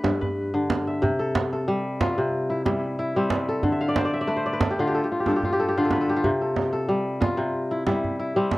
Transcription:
Already playing: A3 G4 B4
0.04 G2, djembe slap, djembe tone
0.21 B4, djembe bass
0.37 djembe slap
0.54 D3
0.70 djembe slap, djembe tone
0.87 E5
1.02 C3, djembe slap, djembe bass
1.19 A4
1.35 djembe slap, djembe tone
1.53 A4
1.68 G3
2.01 F4, djembe slap, djembe bass
2.18 C3
2.50 E4
2.65 G3 E4, djembe slap, djembe tone
2.99 E4
3.16 G3 C4
3.30 djembe slap, djembe tone
3.49 A4
3.63 D3, djembe slap, djembe bass
3.72 E5
3.81 F5
3.89 D5
3.96 C5, djembe slap, djembe tone
4.05 D5
4.14 E5
4.21 D5
4.28 A3 B4
4.37 C5
4.46 D5
4.53 B4
4.61 A4, djembe slap, djembe tone, djembe bass
4.71 G4
4.79 D3 F4
4.88 G4
4.95 A4
5.04 G4
5.12 F4
5.20 G4
5.26 G2 A4, djembe slap, djembe tone
5.36 G4
5.43 F4, djembe bass
5.53 G4
5.60 A4
5.69 G4
5.77 D3 F4
5.85 A4
5.90 B4, djembe slap, djembe tone
6.01 A4
6.09 G4
6.16 F4
6.24 C3, djembe slap, djembe bass
6.41 A4
6.56 djembe slap, djembe tone
6.73 A4
6.89 G3
7.21 F4, djembe slap, djembe tone, djembe bass
7.37 C3
7.71 E4
7.86 G3 E4, djembe slap, djembe tone
8.04 djembe bass
8.19 E4
8.36 G3 C4
8.51 djembe slap, djembe tone

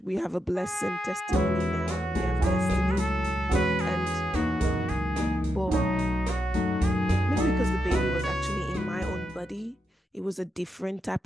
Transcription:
0.56 G#4
1.29 E2 E3 G#3 F#4 G#4, kick, closed hi-hat
1.33 C#4 E4 F#4 B4 C#5
1.60 closed hi-hat
1.88 F#4, cross-stick, closed hi-hat
2.15 B1 A3 E4 G#4, kick, closed hi-hat
2.40 F#2 F#3 E4 G#5, kick, closed hi-hat
2.44 G#4 C#5
2.69 C#2, cross-stick, closed hi-hat
2.91 B4
2.97 A3 E4 A4, closed hi-hat
3.24 kick, closed hi-hat
3.49 E2 E3 G#3 C#4 F#4 G#4 B4, kick, cross-stick, closed hi-hat
3.54 F#4 B4 C#5
3.79 G#4, closed hi-hat
4.06 closed hi-hat
4.33 E2 E3 A#3 D#4 F#4, kick, cross-stick, closed hi-hat
4.60 F#2 G#4 A#4, kick, closed hi-hat
4.64 D#5
4.88 C#2 G#4, closed hi-hat
5.16 E3 A#3 D#4, cross-stick, closed hi-hat
5.44 kick, closed hi-hat
5.68 B1 B2 D#4 F#4, kick, closed hi-hat
5.72 F#3 A3 D#4 C#5
5.99 closed hi-hat
6.26 F#4, cross-stick, closed hi-hat
6.54 F#2 F#3 A3 D#4, kick, closed hi-hat
6.81 F#2 G#4, kick, closed hi-hat
7.09 F#2, cross-stick, closed hi-hat
7.34 C2 F#3 A3 D#4 F#4 A4 D5, closed hi-hat
7.40 A4
7.64 kick, closed hi-hat
7.89 C#2 C#3 B3 E4 F#4 B4, kick, cross-stick, closed hi-hat
7.94 B4 D#5
8.19 closed hi-hat
8.24 C#5
8.47 closed hi-hat
8.74 G#1 G#3 D#4 F#4 B4, kick, cross-stick, closed hi-hat
8.99 E2 E3 F#4 G#4, kick, closed hi-hat
9.03 B4 D#5
9.29 B1, closed hi-hat
9.57 G#3 D#4 F#4, cross-stick, closed hi-hat
9.84 kick, closed hi-hat

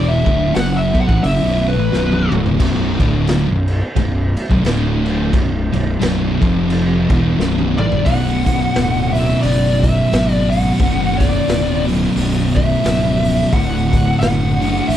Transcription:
Already playing: E1 E2 B2 E3
0.08 E5
0.25 D1 D2 A2 D3, kick
0.54 F#1 F#2 C#3 F#3 F#5, snare, open hi-hat
0.77 E5
0.94 B1 B2 F#3, kick
1.01 F#5
1.08 A1 A2 E3, kick
1.23 F#1 F#2 C#3 E5, open hi-hat
1.42 B0 B1 F#2 B2
1.68 B4
1.77 A1 A2 E3
1.91 B0 B1 F#2 B2, snare
2.12 high tom
2.31 D1 D2 A2 D3, mid tom
2.46 floor tom
2.59 B0 B1 F#2 B2, kick, crash
2.99 D1 D2 A2 D3, kick, crash
3.27 snare, crash
3.48 B0 B1 F#2
3.68 crash
3.96 B0 B1 F#2, kick, crash
4.37 crash
4.49 B0 B1 F#2, kick
4.64 D1 D2 A2 D3, snare, crash
5.06 crash
5.32 B0 B1 F#2, kick, crash
5.72 B0 B1 F#2, crash
6.00 B0 B1 F#2 B2, snare, crash
6.40 F1 F2 C3 F3, kick, crash
6.70 crash
7.09 E1 E2 B2 E3, kick, crash
7.37 B0 B1 F#2 B2, snare
7.58 high tom
7.77 A1 A2 E3 D5, mid tom
7.92 F#1 F#2 C#3, floor tom
8.05 B0 B1 F#2 F#5, kick, open hi-hat
8.09 B2
8.46 kick, open hi-hat
8.74 D1, snare, open hi-hat
9.13 F#2 B2 E5, open hi-hat
9.18 B1
9.41 F#1 D5, open hi-hat
9.80 E5, kick, open hi-hat
10.10 G#1 B1 F#2 B2, snare, open hi-hat
10.34 D5
10.50 F#5, open hi-hat
10.79 F#1 B1 F#2 B2, kick, open hi-hat
11.18 D5, kick, snare, open hi-hat
11.48 D1, snare, open hi-hat
11.88 B1 F#2 B2, open hi-hat
12.16 B0, open hi-hat
12.56 E5, kick, open hi-hat
12.83 C#1 B1 F#2 B2, snare, open hi-hat
13.24 open hi-hat
13.52 D1 D2 A2 D3 F#5, kick, open hi-hat
13.93 kick, open hi-hat
14.20 F#1 F#5, snare, open hi-hat
14.60 D2 A2 D3, open hi-hat
14.88 A1 E5, open hi-hat

